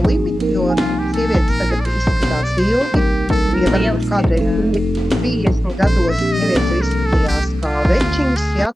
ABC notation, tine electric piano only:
X:1
M:4/4
L:1/16
Q:"Swing 16ths" 1/4=83
K:Ablyd
V:1 name="Tine electric piano"
[F,B,CEA]2 [F,B,CEB] [F,B,CEGa]6- [F,B,CEGa] z6 | [G,B,CEB]2 [G,B,CEB] [G,B,CEF]4- [G,B,CEF] [F,=A,CE=A]6- [F,A,CEA] z | [F,B,CD=A]2 [F,B,CDG] [F,B,CDA]6- [F,B,CDA] z6 |]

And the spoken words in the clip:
limit, jo sievietes tagad izskatās ilgi. Ja varbūt Lieliski, kādreiz jā. 50 gados sievietes jau izskatījās kā večiņas, jā,